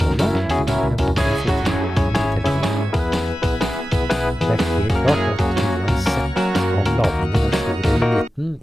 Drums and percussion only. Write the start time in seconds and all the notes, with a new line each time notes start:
0.00 kick, tambourine
0.10 snare
0.19 snare, closed hi-hat, tambourine
0.35 snare
0.49 closed hi-hat, tambourine
0.58 high tom
0.67 closed hi-hat, mid tom, tambourine
0.98 closed hi-hat, floor tom, tambourine
1.08 floor tom
1.16 kick, snare, closed hi-hat, crash, tambourine
1.47 kick, closed hi-hat, tambourine
1.65 snare, closed hi-hat, tambourine
1.96 kick, closed hi-hat, tambourine
2.15 snare, closed hi-hat, tambourine
2.46 closed hi-hat, tambourine
2.63 snare, closed hi-hat, tambourine
2.94 kick, closed hi-hat, tambourine
3.12 snare, closed hi-hat, tambourine
3.43 kick, closed hi-hat, tambourine
3.61 snare, closed hi-hat, tambourine
3.91 kick, closed hi-hat, tambourine
4.11 snare, closed hi-hat, tambourine
4.41 closed hi-hat, tambourine
4.59 snare, closed hi-hat, tambourine
4.90 kick, closed hi-hat, tambourine
5.08 snare, closed hi-hat, tambourine
5.39 kick, closed hi-hat, tambourine
5.57 snare, closed hi-hat, tambourine
5.88 kick, closed hi-hat, tambourine
6.06 snare, closed hi-hat, tambourine
6.37 closed hi-hat, tambourine
6.55 snare, closed hi-hat, tambourine
6.86 closed hi-hat, tambourine
7.04 kick, snare, closed hi-hat, tambourine
7.35 kick, closed hi-hat, tambourine
7.53 snare, closed hi-hat, tambourine
7.84 kick, closed hi-hat, tambourine
7.94 snare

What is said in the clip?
målet, det var en fotgjengerundergang i Tel Aviv. Og det er helt klart at uansett om ladningen er stor eller liten,